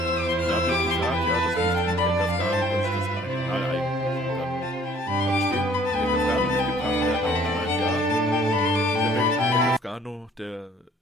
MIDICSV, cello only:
0, 0, Header, 1, 2, 480
1, 0, Start_track
1, 0, Key_signature, 0, "major"
1, 0, Tempo, 424628
1, 1759, Time_signature, 4, 2, 24, 8
1, 3202, Tempo, 445434
1, 5617, Key_signature, 1, "major"
1, 6562, Tempo, 428571
1, 10839, End_track
2, 0, Start_track
2, 0, Title_t, "Cello"
2, 0, Program_c, 0, 42
2, 0, Note_on_c, 0, 40, 66
2, 1723, Note_off_c, 0, 40, 0
2, 1762, Note_on_c, 0, 41, 59
2, 2719, Note_on_c, 0, 43, 59
2, 2736, Note_off_c, 0, 41, 0
2, 3679, Note_off_c, 0, 43, 0
2, 3685, Note_on_c, 0, 48, 43
2, 5363, Note_off_c, 0, 48, 0
2, 5619, Note_on_c, 0, 43, 66
2, 6060, Note_off_c, 0, 43, 0
2, 6090, Note_on_c, 0, 42, 54
2, 6552, Note_off_c, 0, 42, 0
2, 6565, Note_on_c, 0, 38, 67
2, 7038, Note_on_c, 0, 36, 67
2, 7055, Note_off_c, 0, 38, 0
2, 7518, Note_off_c, 0, 36, 0
2, 7524, Note_on_c, 0, 38, 66
2, 7999, Note_off_c, 0, 38, 0
2, 8007, Note_on_c, 0, 40, 62
2, 8482, Note_off_c, 0, 40, 0
2, 8492, Note_on_c, 0, 42, 66
2, 8976, Note_on_c, 0, 45, 61
2, 8993, Note_off_c, 0, 42, 0
2, 9458, Note_on_c, 0, 43, 64
2, 9475, Note_off_c, 0, 45, 0
2, 9930, Note_off_c, 0, 43, 0
2, 9936, Note_on_c, 0, 45, 61
2, 10400, Note_off_c, 0, 45, 0
2, 10410, Note_on_c, 0, 47, 75
2, 10839, Note_off_c, 0, 47, 0
2, 10839, End_track
0, 0, End_of_file